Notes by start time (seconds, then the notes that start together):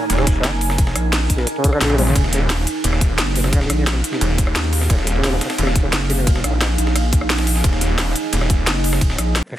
Already playing: D#4 A#4 G#5
0.10 D#1, closed hi-hat, ride
0.18 cross-stick, snare
0.27 kick, closed hi-hat, ride
0.44 F#1, snare, closed hi-hat, ride
0.53 snare
0.61 open hi-hat, ride
0.70 cross-stick, snare
0.78 kick, closed hi-hat, ride
0.87 snare
0.95 A#1, cross-stick, closed hi-hat, ride
1.13 snare, closed hi-hat, ride
1.30 A#1, kick, closed hi-hat, ride
1.38 snare
1.47 closed hi-hat, ride
1.64 kick, closed hi-hat, ride
1.73 cross-stick
1.81 A#1, snare, closed hi-hat, open hi-hat
1.90 cross-stick, snare, ride
1.98 open hi-hat, high tom, ride
2.07 snare, mid tom
2.16 D#1 G#4 F5, kick, closed hi-hat, ride
2.24 snare
2.33 snare, closed hi-hat, ride
2.50 snare, closed hi-hat, open hi-hat, ride
2.67 closed hi-hat, ride
2.84 D#1, closed hi-hat, ride
2.93 cross-stick, snare
3.01 kick, closed hi-hat, ride
3.18 F#1, snare, closed hi-hat, ride
3.27 snare
3.36 open hi-hat, ride
3.44 cross-stick, snare
3.53 kick, closed hi-hat, ride
3.61 snare
3.70 A#1, cross-stick, closed hi-hat, ride
3.87 snare, closed hi-hat, ride
4.04 closed hi-hat, ride
4.13 snare
4.21 D#1, closed hi-hat, ride
4.38 kick, closed hi-hat, ride
4.47 cross-stick
4.56 D#2, snare, closed hi-hat, ride
4.64 ride
4.73 open hi-hat, ride
4.81 snare
4.90 D#1, kick, closed hi-hat, ride
4.98 snare
5.07 snare, closed hi-hat, ride
5.24 snare, closed hi-hat, open hi-hat, ride
5.41 snare, closed hi-hat, open hi-hat
5.50 snare, open hi-hat
5.58 D#1, closed hi-hat, ride
5.67 cross-stick, snare
5.76 kick, closed hi-hat, ride
5.93 F#1, snare, closed hi-hat, ride
6.01 snare
6.10 open hi-hat, ride
6.27 kick, closed hi-hat, ride
6.36 snare
6.44 A#1, cross-stick, closed hi-hat, ride
6.61 snare, closed hi-hat, ride
6.78 A#1, closed hi-hat, ride
6.87 snare
6.96 cross-stick, closed hi-hat, ride
7.13 kick, closed hi-hat, ride
7.21 cross-stick
7.30 snare, closed hi-hat, open hi-hat, ride
7.38 snare, open hi-hat
7.47 open hi-hat, ride
7.56 snare
7.64 D#1 D#5, kick, closed hi-hat, ride
7.73 snare
7.81 snare, closed hi-hat, ride
7.98 snare, closed hi-hat, open hi-hat, ride
8.16 closed hi-hat, ride
8.33 D#1, closed hi-hat, ride
8.41 cross-stick, snare
8.50 kick, closed hi-hat, ride
8.67 F#1, snare, closed hi-hat, ride
8.75 snare
8.84 open hi-hat, ride
8.93 cross-stick, snare
9.01 kick, closed hi-hat, ride
9.10 snare
9.18 A#1, cross-stick, closed hi-hat, ride
9.36 snare, closed hi-hat, ride